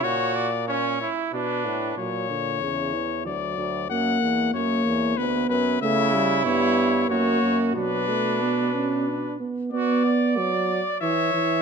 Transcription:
0.03 1.04 A#2 medium
0.03 0.52 F#4 loud
0.03 0.37 C#5 medium
0.36 0.68 D5 medium
0.68 1.00 C#4 loud
0.68 1.09 C#5 medium
1.01 1.33 E4 medium
1.33 1.67 B2 medium
1.33 1.97 D4 medium
1.33 1.94 B4 medium
1.65 1.97 A2 medium
1.97 2.63 A#2 medium
1.97 2.27 F#3 medium
1.97 3.22 C#5 medium
2.29 2.64 D3 medium
2.62 3.27 E2 medium
2.62 2.95 C#3 medium
2.94 3.27 E3 medium
3.26 3.57 D2 medium
3.26 3.90 F#3 medium
3.26 3.89 D5 medium
3.58 3.91 D2 medium
3.90 4.21 F#2 medium
3.90 4.53 A#3 medium
3.90 4.53 F#5 medium
4.22 4.53 E2 medium
4.54 4.85 F#2 medium
4.54 5.17 A#3 medium
4.54 5.19 C#5 medium
4.86 5.17 E2 medium
5.17 5.49 D2 medium
5.17 5.80 B3 medium
5.17 5.49 B4 medium
5.50 5.80 F#2 medium
5.50 5.81 B4 medium
5.81 6.46 C#3 medium
5.81 6.15 A3 medium
5.81 7.06 E4 loud
5.81 6.44 E5 medium
6.13 6.44 G3 medium
6.45 7.09 G2 medium
6.45 7.11 B3 medium
6.45 7.09 C#5 medium
7.09 7.42 F#2 medium
7.09 7.75 A#3 medium
7.09 7.74 F#4 medium
7.09 7.58 C#5 medium
7.42 7.77 F#2 medium
7.75 9.40 B2 medium
7.75 8.10 F#3 medium
7.75 9.37 D4 medium
7.75 9.37 B4 medium
8.09 8.43 A3 medium
8.41 8.74 B3 medium
8.74 9.09 C#4 medium
9.07 9.39 D4 medium
9.40 9.72 B3 medium
9.72 10.39 B3 loud
9.72 10.03 F#4 medium
9.72 10.33 D5 medium
10.05 11.00 D5 medium
10.37 10.85 F#3 medium
10.37 11.00 D5 medium
11.01 11.33 E3 medium
11.01 11.61 C#5 medium
11.01 11.61 E5 medium
11.34 11.61 E3 medium

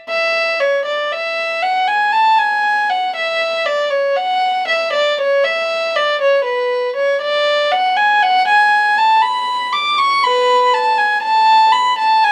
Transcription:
0.09 0.58 E5 medium
0.60 0.85 C#5 medium
0.85 1.09 D5 medium
1.12 1.62 E5 medium
1.62 1.87 F#5 medium
1.87 2.12 G#5 medium
2.13 2.38 A5 medium
2.39 2.89 G#5 medium
2.90 3.15 F#5 medium
3.16 3.66 E5 medium
3.66 3.91 D5 medium
3.90 4.16 C#5 medium
4.17 4.68 F#5 medium
4.68 4.92 E5 medium
4.93 5.18 D5 medium
5.21 5.44 C#5 medium
5.44 5.95 E5 medium
5.96 6.20 D5 medium
6.21 6.45 C#5 medium
6.44 6.94 B4 medium
6.96 7.21 C#5 medium
7.21 7.70 D5 medium
7.71 7.96 F#5 medium
7.97 8.21 G#5 medium
8.22 8.47 F#5 loud
8.48 8.96 G#5 medium
8.98 9.23 A5 medium
9.22 9.72 B5 medium
9.73 9.98 D6 medium
9.98 10.23 C#6 medium
10.24 10.70 B4 medium
10.24 10.73 B5 medium
10.74 10.98 A5 medium
10.98 11.23 G#5 medium
11.22 11.72 A5 loud
11.72 11.98 B5 medium
11.98 12.23 A5 loud
12.24 12.31 G#5 loud

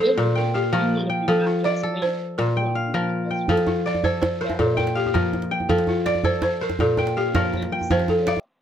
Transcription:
0.00 0.23 F3 medium
0.00 0.17 A4 medium
0.00 0.23 A4 medium
0.00 1.18 C5 medium
0.00 0.55 D5 medium
0.17 1.33 A#2 medium
0.17 0.36 A#4 medium
0.35 0.54 A#4 medium
0.35 1.09 G5 medium
0.54 0.72 G4 medium
0.54 1.54 F5 medium
0.73 1.27 F3 medium
0.73 1.12 F4 medium
0.73 1.89 A#4 medium
1.10 2.03 G5 medium
1.28 2.43 F3 medium
1.28 1.47 A4 medium
1.47 1.65 F4 medium
1.64 1.99 D5 loud
1.64 2.76 D5 medium
1.83 2.44 A4 medium
2.02 2.36 C5 loud
2.38 3.53 A#2 medium
2.38 3.08 A#4 medium
2.57 3.30 G5 medium
2.75 3.75 F5 medium
2.94 3.48 F3 medium
2.94 4.10 A#4 medium
3.31 4.24 G5 medium
3.48 4.64 F3 medium
3.48 3.68 A4 medium
3.48 djembe bass medium
3.57 djembe slap medium
3.67 3.86 F4 medium
3.67 djembe tone medium
3.86 4.96 D5 medium
3.86 4.03 D5 medium
3.95 djembe slap soft
3.95 djembe tone medium
4.04 4.65 A4 medium
4.04 4.20 C5 medium
4.04 djembe bass medium
4.22 4.41 C5 medium
4.22 djembe slap medium
4.22 djembe tone medium
4.41 4.60 A#4 medium
4.41 5.60 C5 medium
4.50 djembe slap medium
4.50 djembe tone medium
4.59 5.74 A#2 medium
4.59 4.76 A4 medium
4.59 djembe bass medium
4.77 4.94 A#4 medium
4.77 5.51 G5 medium
4.77 djembe slap soft
4.77 djembe tone medium
4.87 djembe slap medium
4.95 5.05 G4 medium
4.95 5.95 F5 medium
5.06 5.14 G4 medium
5.06 djembe tone soft
5.14 5.68 F3 medium
5.14 5.53 F4 medium
5.14 6.30 A#4 medium
5.14 djembe slap medium
5.14 djembe bass medium
5.33 djembe slap soft
5.33 djembe tone medium
5.42 djembe slap medium
5.51 6.44 G5 medium
5.60 djembe tone medium
5.69 6.85 F3 medium
5.69 5.86 A4 medium
5.69 djembe bass medium
5.78 djembe slap medium
5.87 6.05 F4 medium
5.87 djembe tone medium
6.06 6.25 D5 medium
6.06 7.17 D5 medium
6.06 djembe slap medium
6.15 djembe slap soft
6.15 djembe tone medium
6.24 6.86 A4 medium
6.24 6.42 C5 medium
6.24 djembe bass medium
6.42 6.62 C5 loud
6.42 djembe slap medium
6.42 djembe tone medium
6.61 6.81 A#4 medium
6.61 7.80 C5 medium
6.70 djembe slap medium
6.70 djembe tone medium
6.79 7.95 A#2 medium
6.79 6.97 A4 medium
6.79 djembe bass medium
6.97 7.15 A#4 medium
6.97 7.72 G5 medium
6.97 djembe slap soft
6.97 djembe tone medium
7.07 djembe slap medium
7.17 7.34 G4 medium
7.17 8.17 F5 medium
7.35 7.89 F3 medium
7.35 7.74 F4 loud
7.35 8.40 A#4 medium
7.35 djembe slap medium
7.35 djembe bass medium
7.44 djembe slap soft
7.53 djembe slap soft
7.53 djembe tone medium
7.62 djembe slap medium
7.72 8.40 G5 medium
7.81 djembe tone medium
7.90 8.40 F3 medium
7.90 8.08 C5 loud
7.90 djembe bass medium
7.99 djembe slap medium
8.08 8.26 A4 medium
8.08 djembe tone medium
8.27 8.40 D5 medium
8.27 8.40 F5 loud
8.27 djembe slap medium
8.37 djembe slap soft
8.37 djembe tone medium

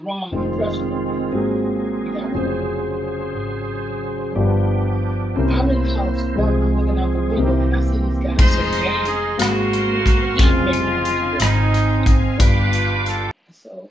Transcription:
0.31 1.34 F1 medium
0.31 1.33 D#3 soft
0.31 1.33 G#3 soft
0.31 1.31 C4 soft
0.31 2.32 C4 soft
0.31 1.33 D#4 soft
0.31 1.33 F4 soft
0.31 1.32 F4 soft
0.31 1.34 G#4 soft
0.31 1.35 C5 soft
1.32 2.30 G#1 medium
1.32 2.31 G#2 soft
1.32 4.32 F#3 soft
1.32 2.33 A#3 soft
1.32 2.28 C4 soft
1.32 2.33 F4 soft
1.32 2.35 F#4 soft
1.32 2.33 G#4 soft
1.32 2.34 G#4 soft
1.36 2.36 A#4 medium
2.30 4.34 C#3 soft
2.30 4.30 C4 soft
2.30 4.31 C#4 soft
2.34 3.35 F1 medium
2.34 4.32 F4 soft
2.34 4.34 G#4 soft
2.34 4.33 G#4 soft
2.34 4.34 C5 soft
2.34 4.34 C5 medium
3.35 4.32 G#1 medium
4.35 5.33 G1 medium
4.35 5.33 G2 soft
4.35 5.36 F3 soft
4.35 5.36 B3 soft
4.35 5.35 D4 soft
4.35 5.37 D4 soft
4.35 5.37 F4 soft
4.35 5.36 G4 medium
4.35 5.36 G4 soft
4.35 4.44 A#4 soft
4.45 5.41 B4 medium
5.36 6.34 C2 medium
5.36 6.36 C3 soft
5.36 6.34 C3 soft
5.36 6.36 A#3 soft
5.36 6.35 C4 medium
5.36 6.37 C#4 soft
5.36 6.36 E4 soft
5.36 6.38 E4 soft
5.36 6.38 G4 soft
5.36 6.38 A#4 medium
5.36 6.36 C5 soft
6.35 7.34 C2 medium
6.35 7.34 C3 soft
6.35 7.38 F3 medium
6.35 7.37 G#3 soft
6.35 7.36 C4 soft
6.35 8.37 C4 soft
6.35 7.38 F4 soft
6.35 7.38 G#4 soft
6.35 7.38 G#4 medium
6.39 7.38 G#3 soft
6.39 7.39 C5 soft
7.36 8.35 C2 medium
7.36 8.35 C3 medium
7.36 8.37 E3 soft
7.36 8.38 A#3 medium
7.36 8.37 A#3 soft
7.36 8.36 C4 soft
7.36 7.45 D#4 soft
7.36 8.37 G4 soft
7.36 8.39 G4 soft
7.36 8.40 A#4 medium
7.45 8.42 E4 soft
8.37 9.39 F1 medium
8.37 9.38 G#3 soft
8.37 9.36 C4 soft
8.37 9.39 D#4 soft
8.37 9.40 F4 soft
8.37 9.39 G#4 medium
8.37 9.39 G#4 soft
8.37 9.05 G#4 medium
8.37 9.02 C5 medium
8.37 9.39 D#5 soft
8.37 9.38 F5 soft
8.37 10.38 C6 medium
8.37 kick medium
8.37 crash medium
8.41 9.36 D#4 medium
8.73 closed hi-hat soft
9.05 9.37 G#4 medium
9.05 closed hi-hat soft
9.37 10.36 G#1 medium
9.37 10.35 G#2 soft
9.37 10.39 A#3 soft
9.37 10.36 A#3 medium
9.37 10.34 C4 soft
9.37 10.36 C4 medium
9.37 10.39 F#4 soft
9.37 10.40 F#4 soft
9.37 10.40 F#4 medium
9.37 10.39 G#4 medium
9.37 10.39 A#4 soft
9.37 10.39 F5 soft
9.37 10.38 F5 soft
9.37 closed hi-hat medium
9.42 cross-stick medium
9.73 closed hi-hat soft
10.06 kick medium
10.06 closed hi-hat soft
10.36 11.36 F1 medium
10.36 12.35 C#3 soft
10.36 12.34 C4 soft
10.36 12.38 C4 medium
10.36 12.36 F4 soft
10.36 13.31 F5 medium
10.36 12.38 G#5 soft
10.36 kick medium
10.36 closed hi-hat medium
10.40 11.37 G#3 medium
10.40 11.37 C4 medium
10.40 11.41 F4 medium
10.40 12.37 G#4 soft
10.40 10.48 A#4 soft
10.49 12.41 C5 soft
10.73 closed hi-hat soft
11.05 closed hi-hat soft
11.40 12.36 G#1 medium
11.40 12.37 G#3 medium
11.40 12.37 C4 medium
11.40 12.16 D#4 medium
11.40 cross-stick medium
11.40 closed hi-hat medium
11.74 cross-stick soft
11.74 closed hi-hat soft
12.06 kick medium
12.06 closed hi-hat soft
12.37 13.31 G1 medium
12.37 13.31 G2 medium
12.37 13.31 B3 medium
12.37 13.31 D4 soft
12.37 13.31 F4 soft
12.37 13.31 G4 soft
12.37 13.31 B4 medium
12.37 13.04 B4 medium
12.37 13.31 G5 soft
12.37 13.31 D6 medium
12.37 kick medium
12.37 closed hi-hat medium
12.41 13.31 D4 medium
12.41 13.31 F4 medium
12.73 closed hi-hat soft
13.06 13.31 A4 medium
13.06 cross-stick soft
13.06 closed hi-hat soft

